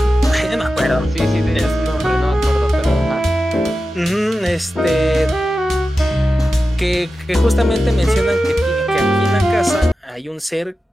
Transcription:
Already playing: upright bass B1
0.00 alto saxophone G#4
0.22 alto saxophone D#4, snare, ride
0.36 upright bass A#1
0.64 kick
0.77 upright bass B1, grand piano D#3 G#3 C#4 F#4 B4, hi-hat pedal, ride
1.04 muted upright bass stroke, kick
1.18 upright bass G#1, grand piano E3 A#3 D#4 G#4 C#5, ride
1.46 kick
1.58 upright bass A#1, alto saxophone D#4, hi-hat pedal, ride
1.86 ride
2.00 upright bass B1, alto saxophone F#4, ride
2.22 alto saxophone F#4
2.32 alto saxophone G#4
2.42 upright bass C#2, snare, hi-hat pedal, ride
2.69 alto saxophone D#4, kick, ride
2.81 upright bass C2, grand piano E3 A3 D4, alto saxophone D#4 E4, ride
2.86 grand piano G4 C5
3.11 muted upright bass stroke
3.24 upright bass F2, hi-hat pedal, ride
3.51 grand piano E3 A3 D4 G4 C5, ride
3.65 upright bass E2, ride
4.06 upright bass A2, hi-hat pedal, ride
4.32 ride
4.46 upright bass F2, ride
4.75 grand piano G3 C4 D#4 F4 A#4, alto saxophone D#4
4.87 upright bass C2, hi-hat pedal, ride
5.15 snare, ride
5.28 upright bass D#2, ride
5.33 alto saxophone G4
5.58 alto saxophone F#4
5.70 upright bass C#2, hi-hat pedal, ride
5.97 alto saxophone D#4, kick, crash
6.11 upright bass C2
6.39 snare
6.52 upright bass A#1, hi-hat pedal, ride
6.79 ride
6.93 upright bass D#2, ride
7.34 upright bass C#2, grand piano G#3 C#4 E4 F#4 B4, hi-hat pedal, ride
7.61 grand piano G3 C4 D#4 F4 A#4, ride
7.75 upright bass C2, ride
7.89 snare
8.02 snare, ride
8.07 alto saxophone A#4
8.16 upright bass F2, hi-hat pedal, ride
8.30 snare
8.44 snare
8.57 upright bass D#2, ride
8.62 alto saxophone C5
8.88 alto saxophone G4
8.98 upright bass G2, grand piano A#3 C#4 F4 F#4 C5, hi-hat pedal, ride
9.25 snare, ride
9.40 upright bass F2, alto saxophone F4, ride
9.67 alto saxophone D#4, snare, ride
9.81 upright bass D#2, grand piano A#3 C#4 F4 F#4 C5, hi-hat pedal

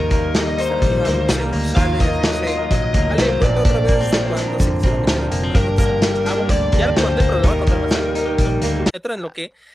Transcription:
Already playing: fingered electric bass D#2, clean electric guitar D#3 A#3 D#4 A#4, lead electric guitar A#4
0.10 clean electric guitar G3 A#3 D#4 A#4, kick, closed hi-hat
0.34 clean electric guitar G3, lead electric guitar D#5, snare, closed hi-hat
0.58 clean electric guitar D#4, lead electric guitar C5, closed hi-hat
0.70 clean electric guitar A#3 D#4 A#4
0.82 fingered electric bass A#1, clean electric guitar G3, kick, closed hi-hat
1.04 fingered electric bass D2, clean electric guitar G3 A#3 D#4 A#4, closed hi-hat
1.29 fingered electric bass C2, clean electric guitar G3, snare, closed hi-hat
1.40 clean electric guitar A#3 D#4 A#4
1.53 fingered electric bass D2, clean electric guitar A#3, open hi-hat
1.75 fingered electric bass D#2, clean electric guitar D#3 F#3 A#3 F4 A#4, lead electric guitar F5, kick, closed hi-hat
1.98 clean electric guitar F#3 A#3 F4 A#4, lead electric guitar D#5, kick, closed hi-hat
2.23 clean electric guitar F#3, snare, closed hi-hat
2.47 clean electric guitar F4, closed hi-hat
2.58 clean electric guitar A#3 F4 A#4
2.70 fingered electric bass A#1, clean electric guitar F#3, lead electric guitar D#5, kick, closed hi-hat
2.94 fingered electric bass D2, clean electric guitar F#3 A#3 F4 A#4, kick, closed hi-hat
3.18 fingered electric bass C2, clean electric guitar F#3, lead electric guitar C5, snare, closed hi-hat
3.29 clean electric guitar A#3 F4 A#4
3.40 fingered electric bass A#1, clean electric guitar A#2 D3 F3 C4 D4 A#4, lead electric guitar D5, kick, closed hi-hat
3.65 clean electric guitar A#2 D4, kick, closed hi-hat
3.87 clean electric guitar F3 A#3 C4 D4 A#4, kick, closed hi-hat
4.00 clean electric guitar C4
4.12 clean electric guitar F3, snare, closed hi-hat
4.36 clean electric guitar D4, snare, closed hi-hat
4.48 clean electric guitar F3 C4 D4 A#4
4.60 fingered electric bass F2, clean electric guitar D3, kick, closed hi-hat
4.82 fingered electric bass A#1, clean electric guitar F3 C4 D4 A#4, kick, closed hi-hat
5.07 fingered electric bass D2, clean electric guitar F3, snare, closed hi-hat
5.18 clean electric guitar F3 C4 D4 A#4
5.31 fingered electric bass F1, clean electric guitar A#3, closed hi-hat
5.43 clean electric guitar C4
5.53 fingered electric bass G1, clean electric guitar G2 G3 A#3 D4 G4, lead electric guitar A#4, kick, closed hi-hat
5.78 clean electric guitar G3 A#3 D4 G4, lead electric guitar A#4, kick, closed hi-hat
6.02 clean electric guitar G3, snare, closed hi-hat
6.26 clean electric guitar D4, snare, closed hi-hat
6.36 clean electric guitar G3 A#3 D4 G4
6.49 fingered electric bass D2, clean electric guitar D3, lead electric guitar D5, kick, closed hi-hat
6.72 fingered electric bass D#2, clean electric guitar G3 A#3 D4 G4, kick, closed hi-hat
6.96 fingered electric bass D2, clean electric guitar G3, lead electric guitar C5, snare, closed hi-hat
7.08 clean electric guitar G3 A#3 D4 G4
7.20 fingered electric bass D2, clean electric guitar A#3, kick, closed hi-hat
7.43 fingered electric bass D#2, clean electric guitar D#3 G3 A#3 D#4 G4, lead electric guitar A#4, kick, closed hi-hat
7.66 clean electric guitar G3 A#3 D#4 G4, kick, closed hi-hat
7.91 clean electric guitar G3, snare, closed hi-hat
8.15 clean electric guitar D#4, closed hi-hat
8.25 clean electric guitar A#3 D#4 G4
8.38 fingered electric bass A#1, clean electric guitar G3, kick, closed hi-hat
8.61 fingered electric bass D2, clean electric guitar G3 A#3 D#4 G4, closed hi-hat
8.86 fingered electric bass C2, clean electric guitar G3, snare, closed hi-hat

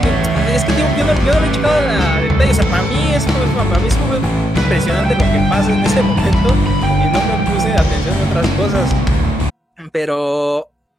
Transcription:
0.02 picked electric bass A1, overdriven electric guitar A2 E3, electric slide guitar C#5 E5, kick, open hi-hat
0.35 picked electric bass C#2, overdriven electric guitar A2 E3, electric slide guitar C#5 E5, open hi-hat
0.67 picked electric bass C#2, overdriven electric guitar A2 F#3, electric slide guitar C#5 E5, snare, open hi-hat
0.86 snare
1.00 picked electric bass G1, overdriven electric guitar A2 F#3, electric slide guitar G4 B4, open hi-hat
1.17 kick, snare
1.32 picked electric bass A1, overdriven electric guitar A2 E3, electric slide guitar G4 B4, kick, open hi-hat
1.64 picked electric bass A1, overdriven electric guitar A2 E3, electric slide guitar G4 B4, open hi-hat
1.97 picked electric bass C#2, overdriven electric guitar A2 F#3, electric slide guitar A4, snare
2.29 picked electric bass C#2, overdriven electric guitar A2 F#3, mid tom
2.46 floor tom
2.61 picked electric bass A1, overdriven electric guitar A2 E3, kick, crash
2.94 picked electric bass C#2, overdriven electric guitar A2 E3, open hi-hat
3.26 picked electric bass C#2, overdriven electric guitar A2 F#3, snare, open hi-hat
3.45 snare
3.58 picked electric bass G1, overdriven electric guitar A2 F#3, open hi-hat
3.75 kick, snare
3.90 picked electric bass A1, overdriven electric guitar A2 E3, kick, open hi-hat
4.22 picked electric bass A1, overdriven electric guitar A2 E3, open hi-hat
4.54 picked electric bass C#2, overdriven electric guitar A2 F#3, electric slide guitar B4, snare, open hi-hat
4.87 picked electric bass C#2, overdriven electric guitar A2 F#3, electric slide guitar E5, open hi-hat
5.05 electric slide guitar G5
5.18 picked electric bass G1, overdriven electric guitar G2 D3, electric slide guitar E5, kick, open hi-hat
5.38 electric slide guitar G5
5.51 picked electric bass B1, overdriven electric guitar G2 D3, electric slide guitar A5, open hi-hat
5.70 electric slide guitar G5
5.83 picked electric bass B1, overdriven electric guitar G2 E3, electric slide guitar A5, snare, open hi-hat
6.01 electric slide guitar B5
6.16 picked electric bass F1, overdriven electric guitar G2 E3, electric slide guitar A5, open hi-hat
6.33 electric slide guitar B5, kick, snare
6.47 picked electric bass G1, overdriven electric guitar G2 D3, kick, open hi-hat
6.67 electric slide guitar B5
6.80 picked electric bass G1, overdriven electric guitar G2 D3, electric slide guitar G5, open hi-hat
7.13 picked electric bass B1, overdriven electric guitar G2 E3, snare, open hi-hat
7.45 picked electric bass B1, overdriven electric guitar G2 E3, open hi-hat
7.78 picked electric bass D1, overdriven electric guitar D2 A2, kick, crash
8.10 picked electric bass F#1, overdriven electric guitar D2 A2, open hi-hat
8.42 picked electric bass F#1, overdriven electric guitar D2 B2, snare, open hi-hat
8.60 snare
8.74 picked electric bass C2, overdriven electric guitar D2 B2, open hi-hat
8.91 kick, snare
9.07 picked electric bass D1, overdriven electric guitar D2 A2, kick, open hi-hat
9.39 picked electric bass D1, overdriven electric guitar D2 A2, open hi-hat

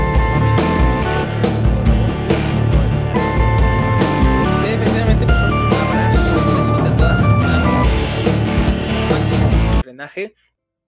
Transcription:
Already playing: picked electric bass D1, distorted electric guitar D2 A2, transistor combo organ A4 C5
0.13 picked electric bass D1, distorted electric guitar D2 A2, kick, crash
0.18 transistor combo organ A4 C5
0.34 distorted electric guitar D2 A2
0.41 transistor combo organ C4 A4
0.56 picked electric bass E1, distorted electric guitar E2 B2 E3, snare, crash
0.63 transistor combo organ C4 A4
0.78 picked electric bass B1, distorted electric guitar B2 F#3 B3, kick
0.82 transistor combo organ C4 A4
0.99 picked electric bass D1, distorted electric guitar D2 A2 D3, transistor combo organ F#4 A4, crash
1.04 transistor combo organ A3 F#4 D5
1.22 picked electric bass D1, distorted electric guitar D2 A2
1.43 picked electric bass D1, distorted electric guitar D2 A2, snare, crash
1.64 picked electric bass D1, distorted electric guitar D2 A2, kick
1.86 picked electric bass D1, distorted electric guitar D2 A2, kick, crash
2.08 distorted electric guitar D2 A2
2.29 picked electric bass D1, distorted electric guitar D2 A2 D3, snare, crash
2.51 picked electric bass D1, distorted electric guitar D2 A2
2.71 picked electric bass D1, distorted electric guitar D2 A2, kick, crash
2.93 picked electric bass D1, distorted electric guitar D2 A2
3.14 picked electric bass D1, distorted electric guitar D2 A2, transistor combo organ A4 B4, snare, crash
3.18 transistor combo organ C5
3.36 picked electric bass D1, distorted electric guitar D2 A2, transistor combo organ A4 C5, kick
3.58 picked electric bass F#1, distorted electric guitar D2 A2, transistor combo organ A4, kick, crash
3.63 transistor combo organ C5
3.78 distorted electric guitar D2 A2, transistor combo organ C4
3.82 transistor combo organ A4
3.98 picked electric bass G1, distorted electric guitar G2 D3 G3, snare, crash
4.03 transistor combo organ C4 A4
4.20 picked electric bass C2, distorted electric guitar C3 G3 C4, kick
4.24 transistor combo organ C4 A4
4.41 picked electric bass D1, distorted electric guitar D2 A2 D3, transistor combo organ D4, crash
4.45 transistor combo organ F#3 D4 F#4 A4
4.64 picked electric bass D1, distorted electric guitar D2 A2
4.85 picked electric bass D1, distorted electric guitar D2 A2, snare, crash
5.06 picked electric bass D1, distorted electric guitar D2 A2, kick
5.28 picked electric bass D1, distorted electric guitar D2 A2, transistor combo organ F5, kick, crash
5.49 distorted electric guitar D2 A2, transistor combo organ D5
5.70 picked electric bass D1, distorted electric guitar D2 A2 D3, transistor combo organ C5, snare, crash
5.92 picked electric bass D1, distorted electric guitar D2 A2, transistor combo organ A4
6.13 picked electric bass D1, distorted electric guitar D2 A2, transistor combo organ F4, kick, snare
6.26 snare
6.34 picked electric bass D1, distorted electric guitar D2 A2, transistor combo organ D4, snare
6.47 snare
6.54 picked electric bass D1, distorted electric guitar D2 A2, transistor combo organ C#4 D4, high tom
6.68 high tom
6.77 picked electric bass D1, distorted electric guitar D2 A2, high tom
6.89 mid tom
6.97 picked electric bass D1, distorted electric guitar D2 A2, kick, mid tom
7.02 transistor combo organ F5
7.10 mid tom
7.19 distorted electric guitar D2 A2, mid tom
7.23 transistor combo organ D5
7.30 mid tom
7.39 picked electric bass E1, distorted electric guitar E2 B2 E3, mid tom
7.43 transistor combo organ F5
7.52 floor tom
7.61 picked electric bass B1, distorted electric guitar B2 F#3 B3, transistor combo organ D4, floor tom
7.66 transistor combo organ B4
7.73 floor tom
7.82 picked electric bass D1, distorted electric guitar D2 A2 D3, transistor combo organ D4 F#4, kick, crash
7.86 transistor combo organ A4
8.04 picked electric bass D1, distorted electric guitar D2 A2, crash
8.23 picked electric bass D1, distorted electric guitar D2 A2, snare, crash
8.45 picked electric bass D1, distorted electric guitar D2 A2 D3, crash
8.57 kick
8.67 picked electric bass D1, distorted electric guitar D2 A2, kick, crash
8.88 picked electric bass D1, distorted electric guitar D2 A2 D3, crash
9.09 picked electric bass D1, distorted electric guitar D2 A2, snare, crash
9.30 picked electric bass D1, distorted electric guitar D2 A2, snare
9.41 floor tom
9.49 picked electric bass A1, distorted electric guitar A2 E3, transistor combo organ C#4 E4, kick, ride
9.54 distorted electric guitar A3, transistor combo organ A4
9.72 picked electric bass A1, kick, ride

